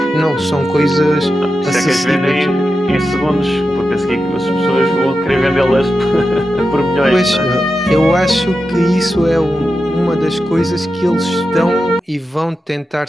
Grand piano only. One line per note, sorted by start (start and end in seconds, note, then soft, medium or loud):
0.00 0.40 G#3 soft
0.00 0.39 C#4 soft
0.00 0.39 F4 soft
0.38 0.78 F#2 soft
0.79 1.18 F#3 soft
0.79 1.18 C#4 soft
0.79 1.18 F#4 soft
1.22 1.61 F#3 soft
1.22 1.62 C#4 soft
1.22 1.62 F#4 soft
1.65 2.03 F#3 soft
1.65 2.03 C#4 soft
1.65 2.03 F#4 soft
2.06 2.44 F#3 soft
2.06 2.44 C#4 soft
2.06 2.44 F#4 soft
2.47 2.84 F#3 soft
2.47 2.84 C#4 soft
2.47 2.84 F#4 soft
2.88 3.27 C#2 soft
3.28 3.65 F#3 soft
3.28 3.65 C#4 soft
3.28 3.65 F#4 soft
3.68 4.05 F#3 soft
3.68 4.05 C#4 soft
3.68 4.05 F#4 soft
4.08 4.45 F#3 soft
4.08 4.45 C#4 soft
4.08 4.46 F#4 soft
4.47 4.84 F#3 soft
4.47 4.85 C#4 soft
4.47 4.85 F#4 soft
4.89 5.25 F#3 soft
4.89 5.25 C#4 soft
4.89 5.25 F#4 soft
5.28 5.67 B1 soft
5.69 6.08 F#3 soft
5.69 6.08 A#3 soft
5.69 6.08 F#4 soft
6.13 6.55 F#3 soft
6.13 6.55 A#3 soft
6.13 6.55 F#4 soft
6.58 7.00 F#3 soft
6.58 7.00 A#3 soft
6.58 7.00 F#4 soft
7.03 7.42 F#3 soft
7.03 7.42 A#3 soft
7.03 7.42 F#4 soft
7.44 7.82 F#3 soft
7.44 7.82 A#3 soft
7.44 7.82 F#4 soft
7.86 8.27 C#2 soft
8.28 8.67 F#3 soft
8.28 8.67 A#3 soft
8.28 8.68 F#4 soft
8.71 9.11 F#3 soft
8.71 9.11 A#3 soft
8.71 9.11 F#4 soft
9.14 9.58 C#2 soft
9.60 10.03 F3 soft
9.60 10.03 B3 soft
9.60 10.03 D#4 soft
10.07 10.52 F3 soft
10.07 10.53 B3 soft
10.07 10.53 D#4 soft
10.57 11.05 F#2 soft
11.07 11.53 F#3 soft
11.07 11.53 A#3 soft
11.07 11.53 C#4 soft
11.57 11.99 F#3 soft
11.57 11.99 A#3 soft
11.57 11.99 C#4 soft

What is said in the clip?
Não, são coisas Não, isso é que as vendem em, em segundos, porque a seguir as pessoas vão querer vendê-las por milhões, Pois, não é? eu acho que isso é um- uma das coisas que eles estão e vão tentar